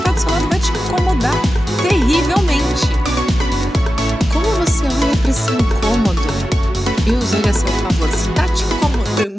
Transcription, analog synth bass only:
X:1
M:4/4
L:1/8
Q:1/4=130
K:Emix
V:1 name="Analog synth bass" clef=bass
G,,, G,,, G,,, G,,, G,,, G,,, G,,, G,, | B,,, B,,, B,,, B,,, B,,, B,,, B,,, F,,, | A,,, A,,, A,,, A,,, A,,, A,,, A,,, A,, | F,,, F,,, F,,, F,,, F,,, F,,, F,,, F,, |
G,,, G,,, G,,, G,,, G,,, G,,, G,,, G,, |]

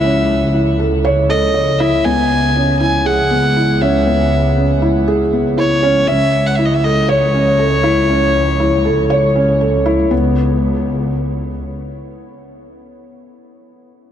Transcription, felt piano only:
X:1
M:4/4
L:1/8
Q:1/4=119
K:Bmix
V:1 name="Felt piano"
C z E A c A c E | B, z C E G B, E C | B, z C E G B, E C | C z E A c C A E |
C z E A c C A E | B, z6 z | z8 |]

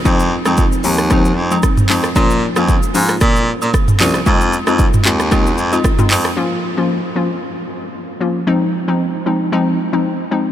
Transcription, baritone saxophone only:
X:1
M:4/4
L:1/16
Q:"Swing 16ths" 1/4=114
K:Bbm
V:1 name="Baritone saxophone" clef=bass
F,,3 F,,2 z E,,4 F,,2 z2 F,,2 | B,,3 F,,2 z A,,2 B,,3 B,, z2 C,,2 | F,,3 F,,2 z E,,4 F,,2 z2 F,,2 | z16 |
z16 |]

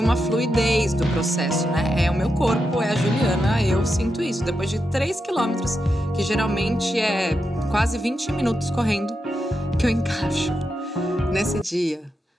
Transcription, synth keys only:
X:1
M:4/4
L:1/16
Q:"Swing 16ths" 1/4=62
K:Gb
V:1 name="Synth keys"
[E,CF]6 [E,F,C]4 [E,F,C]3 [E,B,CF] z [D,G,B,F]- | [D,G,B,F]2 z4 [G,DBf]4 [G,DBf]3 [G,DFB] z [DE]- | [DE]6 [DE]4 [DE]3 [F,DEG] z [G,CEA] |]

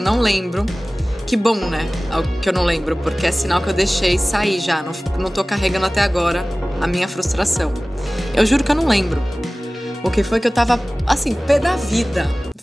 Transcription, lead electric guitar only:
X:1
M:4/4
L:1/16
Q:"Swing 16ths" 1/4=96
K:Abdor
V:1 name="Lead electric guitar"
d z8 z e e z d d z | z3 A A2 d z8 z | z3 B B B z8 z2 | z3 A A2 z4 B z3 B z |
d z8 z e e z d d z |]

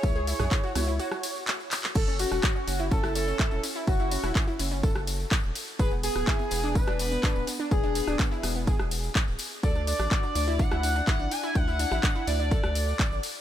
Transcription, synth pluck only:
X:1
M:4/4
L:1/16
Q:1/4=125
K:F#m
V:1 name="Synth pluck"
E G E G E F E E F6- F z | A C C C F C C E C E C C E C C E | C E C E C E C C A6- A z | G B, B, B, E B, B, D B, D B, B, D B, B, D |
B, D B, D B, E B, B, G6- G z | A D D D F D D E D E D D E D D E | D E D E D E D D A6- A z |]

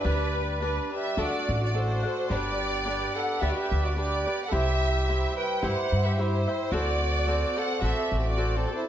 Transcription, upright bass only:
X:1
M:4/4
L:1/16
Q:"Swing" 1/4=108
K:G
V:1 name="Upright bass" clef=bass
D,,8 D,, z A,,,6 | G,,,8 D,, z D,,6 | C,,8 G,, z G,,6 | D,,8 A,,, z A,,,6 |]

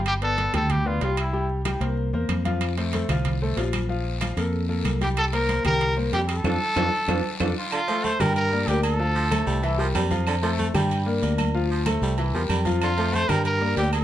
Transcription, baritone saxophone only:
X:1
M:4/4
L:1/8
Q:1/4=188
K:F
V:1 name="Baritone saxophone" clef=bass
z8 | z8 | z8 | z8 |
z8 | z8 | D, F, A, G,4- G,- | G, F,2 G,2 F, G,2 |
D, F, A, G,4- G,- | G, F,2 G,2 F, G,2 | D, F, A, G,4- G, |]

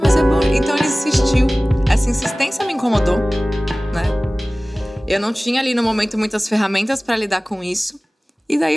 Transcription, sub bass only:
X:1
M:4/4
L:1/16
Q:"Swing 16ths" 1/4=83
K:Ablyd
V:1 name="Sub bass" clef=bass
=A,,,2 G,,, z4 A,,,3 G,,,2 z4 | A,,,6- A,,, B,,,4 C,, z4 | D,,,2 D,,, z4 _F,,, G,,,2 G,,,2 z4 |]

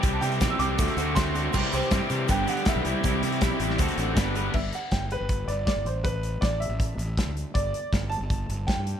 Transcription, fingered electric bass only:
X:1
M:4/4
L:1/16
Q:1/4=160
K:G
V:1 name="Fingered electric bass" clef=bass
C,,2 C,2 B,,, z C,,2 D,, z D,,6 | C,, z C,, z G,, z C,2 G,,,2 z3 B,,, C,, z | C,,2 C,2 B,,, z A,,,2 D,, z A,,,2 G,,,4 | G,,,2 z2 G,,,3 G,,,3 G,,,2 z G,,, A,,,2- |
A,,,4 A,,,3 A,,,3 A,,,2 z D,,2 z | G,,,2 z2 G,,,3 G,,,3 G,,,2 z G,,2 z |]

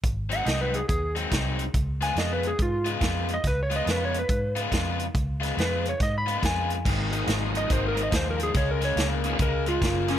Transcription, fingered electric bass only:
X:1
M:4/4
L:1/8
Q:"Swing" 1/4=141
K:Db
V:1 name="Fingered electric bass" clef=bass
A,,,2 C,,2 E,,2 C,,2 | D,,2 F,,2 A,,2 F,,2 | D,,2 F,,2 A,,2 F,,2 | D,,2 F,,2 A,,2 F,,2 |
A,,,2 A,,,2 A,,,2 E,,2 | D,,2 D,,2 D,,2 G,,,2 |]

